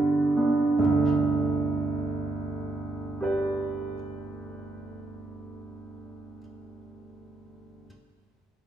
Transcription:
grand piano
Already playing: G2 D3 G3 B3 D4 G4
0.37 B3 D4
0.79 G1 D2
3.21 G4 B4 D5

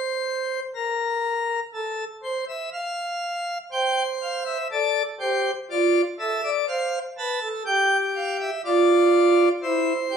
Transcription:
pipe organ
Already playing: C5
0.75 A#4
1.74 A4
2.24 C5
2.49 E5
2.73 F5
3.72 C5 G5
4.22 F5
4.46 E5
4.72 A4 D5
5.20 G4 C5
5.70 F4 D5
6.19 A4 E5
6.44 D5
6.68 C5 F5
7.18 B4 A5
7.42 A4
7.66 G4 G5
8.16 F5
8.41 E5
8.65 F4 D5
9.63 E4 C5
10.11 G4

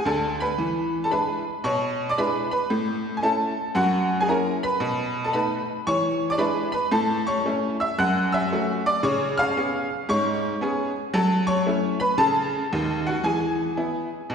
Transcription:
honky-tonk piano
0.06 D2 D3 A4 A5
0.40 B4 B5
0.58 E3
1.04 A4 A5
1.11 G#3 D4 E4 B4 B5
1.64 B2 C#5 C#6
2.09 D5 D6
2.18 G#3 D4 E4 B4 B5
2.51 B4 B5
2.70 A2
3.17 G#5
3.22 A3 C#4 E4 A4 A5
3.75 F#2 F#4 F#5
4.21 G#4 G#5
4.28 A#3 C#4 E4 A#4 A#5
4.63 B4 B5
4.80 B2
5.24 A4 A5
5.33 A3 B3 D#4 B4 B5
5.87 E3 C#5 C#6
6.30 D5 D6
6.38 G#3 D4 E4 B4 B5
6.72 B4 B5
6.91 A2 A4 A5
7.27 C#5 C#6
7.46 A3 C#4 E4
7.80 E5 E6
7.99 F#2 F#5 F#6
8.32 E5 E6
8.52 A3 C#4 F#4
8.86 D5 D6
9.03 C#3 C#5 C#6
9.38 F5 F6
9.57 B3 C#4 G#4
10.09 G#2 C#5 C#6
10.61 B3 C#4 G#4
11.14 F#3 A4 A5
11.47 C#5 C#6
11.67 A3 C#4 E4
12.00 B4 B5
12.18 C#3 A4 A5
12.73 D#2 D#3
13.07 F#4 F#5
13.24 E3 G#4 G#5
13.77 B3 E4
14.30 B2

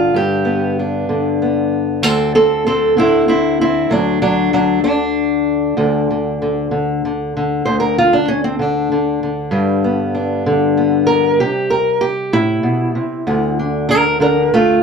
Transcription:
steel-string acoustic guitar
Already playing: G2 D3 G3 F4
0.14 G2 G4
0.45 B3
0.79 D4
1.09 D3
1.42 B3
2.03 D2 C4 A4
2.35 C4 A4
2.67 C4 A4
2.97 D3 C4 E4
3.28 C4 E4
3.61 C4 E4
3.90 D2 F#3 D4
4.22 F#3 D4
4.53 F#3 D4
4.83 D3 D4
5.77 D2 D3
6.11 D3
6.42 D3
6.71 D3
7.05 D3
7.37 D3
7.65 D2 C5
7.80 A#4
7.98 F4
8.13 D4
8.28 C#4
8.44 C4
8.59 D3 D4
8.92 D3
9.23 D3
9.51 G2 G3
9.84 B3
10.15 D4
10.46 D3
10.77 B3
11.07 A#4
11.40 C3 G4
11.70 A#4
12.01 G4
12.33 A2 E4
12.63 B2
12.95 C3
13.27 D2 D3
13.59 D4
13.89 D4 A#4
14.20 D3 D4 A#4
14.54 A3 F4

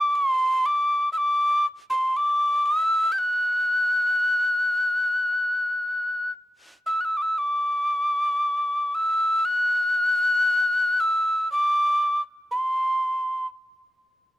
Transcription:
tin whistle
Already playing: D6
0.15 C6
0.66 D6
1.13 E6
1.18 D6
1.90 C6
2.17 D6
2.66 E6
3.12 G6
3.18 F#6
6.86 E6
7.01 F#6
7.05 E6
7.17 D6
7.22 E6
7.38 D6
8.95 E6
9.45 F#6
11.00 E6
11.52 D6
12.51 C6

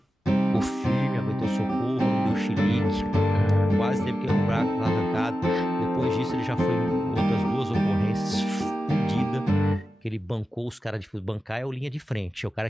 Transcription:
steel-string acoustic guitar
0.26 C3 G3 C4 D#4 G4
0.55 C4 D#4 G4
0.84 C3 G3 C4 D#4 G4
1.41 G3 C4 D#4 G4
1.69 C4 D#4 G4
1.99 C3 G3 C4 D#4 G4
2.27 G3 A#3 D4 A4
2.56 G2 D3 G3 A#3 D4 A4
2.84 G3 A#3 D4 A4
3.13 G2 D3 G3 A#3 D4 A4
3.70 G3 A#3 D4 A4
3.99 G3 A#3 D4 A4
4.28 G2 D3 G3 A#3 D4 A4
4.56 C4 D#4 A4
4.85 F3 C4 D#4 A4
5.13 C4 D#4 A4
5.42 F3 C4 D#4 A4
6.00 F3 C4 D#4 A4
6.29 C4 D#4 A4
6.58 F3 C4 D#4 A4
6.88 C4 D#4 A4
7.16 D#3 G3 A#3 D#4 G4
7.44 A#3 D#4 G4
7.73 D#3 G3 A#3 D#4 G4
8.31 G3 A#3 D#4 G4
8.60 A#3 D#4 G4
8.89 D#3 G3 A#3 D#4 G4
9.17 A#3 D#4 G4
9.46 G2 D3 G3 A#3 D4 A4

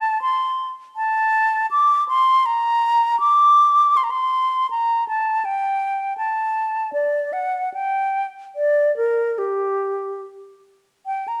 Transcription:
flute
Already playing: A5
0.22 C6
0.96 A5
1.71 D6
2.09 C6
2.46 A#5
3.20 D6
3.97 C6
4.04 A#5
4.11 C6
4.71 A#5
5.09 A5
5.45 G5
6.18 A5
6.93 D5
7.33 F#5
7.74 G5
8.56 D5
8.97 A#4
9.38 G4
11.06 G5
11.28 A#5

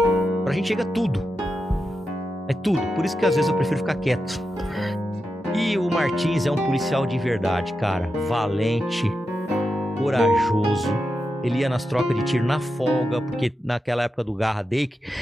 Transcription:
nylon-string guitar
Already playing: A#4
0.04 F#2 F#3 G#3 D#4
0.71 F#2
1.39 F#2 G#4
2.07 F#2
2.74 F#2 F#3 G#3 D#4 F#4
3.23 A#4
3.41 F#2
4.08 F#2
4.56 G#4
4.76 G#2
5.24 F#2
5.44 F2 F3 G#3 D#4 F4
5.92 F4
6.12 F2
6.57 G4
6.80 F2 G#3
7.45 F2 G#4
7.90 D#4
8.14 D#3 A#3
8.61 A#3
8.80 F3
9.27 F#3
9.48 G#2 D#3 C4 D#4 F#4
9.96 F#4
10.15 A#2
10.19 A#4
10.63 C3 G#4
10.83 C#3 F3 C4 C#4
11.51 C#3
11.99 F4
12.18 C#3
12.86 C#3 D#4
13.32 C4

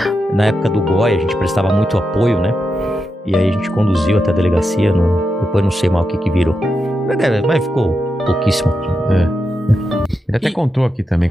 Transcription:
synth keys
Already playing: A#4
0.05 G4
0.46 D#3 G3 C4 A4
0.87 A#4
1.29 C5
1.70 D#5
3.34 F3 A3 D#4 D5
3.95 C5
4.57 F3 A3 D#4 A4
6.62 C3 A#3 D#4 G4
7.44 A#4
8.20 D5
8.26 D#5
9.10 B2 G#3 D#4
9.91 A#2 G3 D4 D5

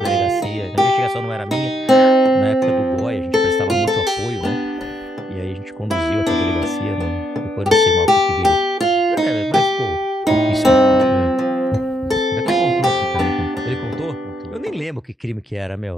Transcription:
steel-string acoustic guitar
Already playing: G3
0.05 G2 F4
0.42 D#4
0.78 D#3 G4
1.51 G2 D#4
1.89 C4
2.25 F2
2.62 F3
2.98 F3
3.34 A4
3.70 C3 F4
3.87 A4
4.07 G4
4.43 G2 B3 D4
4.81 D4
5.18 D3
5.90 D2 E4
6.27 B3 D4
6.62 G2 B3
7.00 B3
7.36 D3
7.66 G4
7.71 A4
8.08 D2 G4
8.45 G4
8.80 G2 F4
9.17 D#4
9.54 D#3 G4
10.27 A2 D#4
10.64 G2 C4
11.00 F2 F3
11.39 F3
11.74 F3
12.10 A4
12.46 E2 F4
12.83 F2 G4
13.19 G2 B3 D4
13.57 D4
13.93 D3
14.66 D2

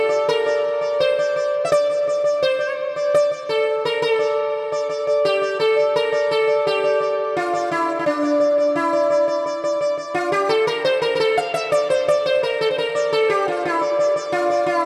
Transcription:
sitar
Already playing: A4
0.09 D5
0.29 A#4
0.46 D5
0.81 D5
1.00 C5
1.19 D5
1.36 D5
1.65 E5
1.72 D5
1.90 D5
2.07 D5
2.24 D5
2.43 C5
2.59 D5
2.96 D5
3.15 D5
3.32 D5
3.49 A4
3.85 A#4
4.02 A4
4.19 D5
4.72 D5
4.89 D5
5.07 D5
5.25 G4
5.42 D5
5.60 A4
5.76 D5
5.96 A#4
6.12 D5
6.31 A4
6.48 D5
6.67 G4
6.84 D5
7.00 D5
7.37 F4
7.54 D5
7.71 E4
7.99 E4
8.06 D4
8.23 D5
8.40 D5
8.58 D5
8.76 E4
8.93 D5
9.10 D5
9.28 D5
9.46 D5
9.64 D5
9.81 D5
9.97 D5
10.15 F4
10.32 G4
10.49 A4
10.67 A#4
10.85 C5
11.02 A#4
11.15 A#4
11.20 A4
11.37 F5
11.54 E5
11.72 D5
11.90 C5
12.08 D5
12.26 C5
12.43 A#4
12.61 A4
12.71 C5
12.78 A#4
12.95 D5
13.13 A4
13.30 G4
13.48 F4
13.65 E4
13.81 D5
13.99 D5
14.16 D5
14.32 F4
14.50 D5
14.66 E4

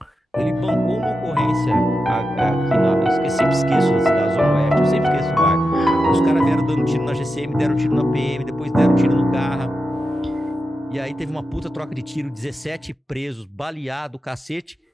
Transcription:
upright piano
0.34 B1 D5
0.68 F#3 B3 D4 E5
1.03 F#5
1.37 B1 B5
1.71 F#3 B3 D4 A5
2.06 G5
2.38 C#2 F#5
2.71 F#3 A#3 E4 E5
3.06 F#5
3.39 C#2 E5
3.72 F#3 A#3 E4 F#5
4.06 E5
4.39 D2 D5
4.71 F#3 B3 F#4 E5
5.05 F#5
5.37 E2 C#6
5.72 E3 C#4 G4
5.87 B5
6.04 F#2 E3 C#4 F#4 A#5
6.40 B1 B5
6.77 D3 B3 F#4
7.54 B1
7.91 D3 B3 F#4
8.74 B1 F#2 F#3 B3 D4 F#4

